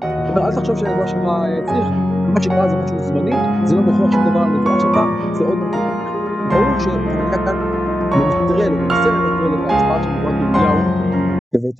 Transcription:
<<
  \new Staff \with { instrumentName = "Grand piano" } { \time 6/8 \key ees \minor \tempo 4. = 74 <ges' ees'' ges''>4. <bes' ges'' bes''>4. | <aes' aes''>4. <ges' des'' ges''>4. | <aes' f'' aes''>4. <ces'' aes'' ces'''>4 <des'' des'''>8 | <d'' bes'' d'''>4. <bes' f'' bes''>4. |
\key bes \minor <c'' a'' c'''>2. | <des'' bes'' des'''>4. <f'' des''' f'''>4. | <aes' f'' aes''>4. <c'' ges'' c'''>4 <bes' bes''>8 | }
  \new Staff \with { instrumentName = "Grand piano" } { \time 6/8 \key ees \minor ees,16 bes,16 ges16 bes16 ees'16 bes16 ges16 bes,16 ges16 bes16 ees'16 ges16 | ges,16 des16 ges16 bes16 des'16 bes16 ges16 des16 ges16 bes16 des'16 ges16 | aes,16 aes16 f16 ces'16 f'16 ces'16 f'16 ces'16 f'16 ces'16 f'16 f16 | bes,16 f16 aes16 f'16 aes16 aes'16 f'16 aes16 f'16 aes'16 f'16 aes16 |
\key bes \minor c,16 c16 f16 a16 ees'16 f'16 a'16 f'16 a'16 f'16 ees'16 f16 | bes,,16 f,16 f16 bes16 des'16 f'16 bes'16 f'16 bes'16 f'16 des'16 f16 | des,16 aes,16 f16 aes16 des'16 f'16 ges,16 des16 f16 bes16 des'16 f'16 | }
>>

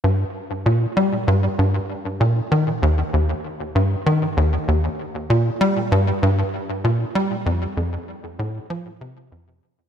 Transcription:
\new Staff \with { instrumentName = "Analog synth bass" } { \clef bass \time 4/4 \key g \minor \tempo 4 = 97 g,8 r8 bes,8 g8 g,8 g,8 r8 bes,8 | ees8 ees,8 ees,8 r8 g,8 ees8 ees,8 ees,8 | r8 bes,8 g8 g,8 g,8 r8 bes,8 g8 | f,8 f,8 r8 a,8 f8 c8 f,8 r8 | }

